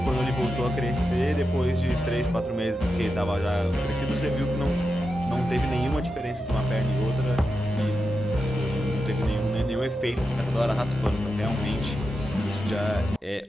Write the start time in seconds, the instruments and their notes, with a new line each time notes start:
Already playing: tonewheel organ F3 C4 G4, lead electric guitar G5
0.05 fingered electric bass C#2, distorted electric guitar C#3, kick
0.40 lead electric guitar F5, snare, open hi-hat
0.97 fingered electric bass F1, distorted electric guitar F2, kick
1.31 lead electric guitar D#5, open hi-hat
1.89 fingered electric bass D#2, distorted electric guitar D#3, kick
1.96 lead electric guitar D5
2.23 lead electric guitar C5, kick, open hi-hat
2.81 fingered electric bass F1, distorted electric guitar F2, lead electric guitar A#4, kick
3.15 open hi-hat
3.73 fingered electric bass C#2, distorted electric guitar C#3, lead electric guitar C5, kick
4.07 snare, open hi-hat
4.65 fingered electric bass F1, distorted electric guitar F2, kick
4.99 lead electric guitar G5, open hi-hat
5.30 snare
5.57 fingered electric bass D#2, distorted electric guitar D#3, kick
5.90 tonewheel organ C3 G3 D#4, lead electric guitar F5, kick, open hi-hat
6.49 fingered electric bass C1, distorted electric guitar C2, lead electric guitar D#5, kick
6.83 open hi-hat
7.41 fingered electric bass G#1, distorted electric guitar G#2, kick
7.75 lead electric guitar C5, snare, open hi-hat
8.32 fingered electric bass C1, distorted electric guitar C2, lead electric guitar A#4, kick
8.67 open hi-hat
9.25 fingered electric bass A#1, distorted electric guitar A#2, lead electric guitar C5, kick
9.59 kick, open hi-hat
10.17 fingered electric bass C1, distorted electric guitar C2, kick
10.51 open hi-hat
11.09 fingered electric bass G#1, distorted electric guitar G#2, kick
11.42 fingered electric bass C#1, distorted electric guitar C#2, high tom
11.72 kick
12.01 kick
12.18 kick
12.35 fingered electric bass G1, distorted electric guitar G2, snare
12.67 snare
12.94 floor tom
13.12 snare